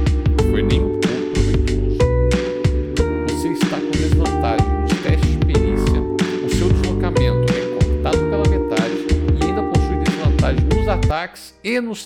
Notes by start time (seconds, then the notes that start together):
Already playing: D4 D#4 F4 G4 A#4
0.06 kick, closed hi-hat
0.26 kick
0.36 G1 B3 D4 F#4 A4, kick, closed hi-hat
0.40 G4 A4
0.70 kick, closed hi-hat
1.03 finger snap, snare, closed hi-hat
1.35 G1, open hi-hat
1.54 kick
1.67 closed hi-hat
2.00 B1 B4, kick, closed hi-hat
2.31 finger snap, snare, closed hi-hat
2.64 D2, kick, closed hi-hat
2.94 D#2 D4 D#4 F4, closed hi-hat
2.98 G4 A#4
3.28 closed hi-hat
3.61 finger snap, snare, closed hi-hat
3.93 D#2, open hi-hat
4.12 kick
4.24 G4, closed hi-hat
4.58 D2 G4, kick, closed hi-hat
4.90 finger snap, snare, closed hi-hat
5.09 kick
5.23 D#2, kick, closed hi-hat
5.42 kick
5.52 G1 B3 D4 F#4 A4, kick, closed hi-hat
5.56 G4 A4
5.87 kick, closed hi-hat
6.19 finger snap, snare, closed hi-hat
6.51 G1, open hi-hat
6.70 kick
6.84 closed hi-hat
7.15 B1 B4, kick, closed hi-hat
7.48 finger snap, snare, closed hi-hat
7.81 D2, kick, closed hi-hat
8.10 D#2 D4 D#4 F4 A#4, closed hi-hat
8.14 G4 A#4
8.45 kick, closed hi-hat
8.77 finger snap, snare, closed hi-hat
9.09 D#2, closed hi-hat
9.28 kick
9.41 G4, closed hi-hat
9.74 D2 G4, kick, closed hi-hat
10.06 finger snap, snare, closed hi-hat
10.25 kick
10.39 D#2, kick, closed hi-hat
10.58 kick
10.70 G1 A4, kick, closed hi-hat
11.03 kick, closed hi-hat